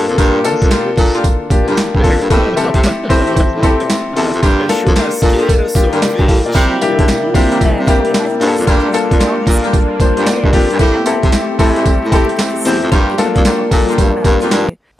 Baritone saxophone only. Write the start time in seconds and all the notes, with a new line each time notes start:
0.09 F2
0.18 G2
0.62 F2
0.98 A#2
1.51 G2
1.68 G2
1.95 G2
2.04 F2
2.22 G2
2.31 A2
2.74 C3
3.10 A2
3.37 A2
3.54 A2
4.17 E2
4.34 F2
4.43 G2
4.87 F2
5.22 A#2
5.75 G2
5.93 G2
6.19 G2
6.29 A2
6.46 A#2
6.55 C3
6.99 D3
7.35 C3
7.61 C3
7.79 C3
8.41 G2
8.58 F2
8.68 G2
9.12 F2
9.47 A#2
10.00 G2
10.18 G2
10.44 G2
10.53 F2
10.71 G2
10.80 A2
11.24 C3
11.59 A2
11.86 A2
12.04 A2
12.66 E2
12.83 F2
12.92 G2
13.36 F2
13.72 A#2
13.99 G2
14.25 G2
14.42 F2
14.52 G2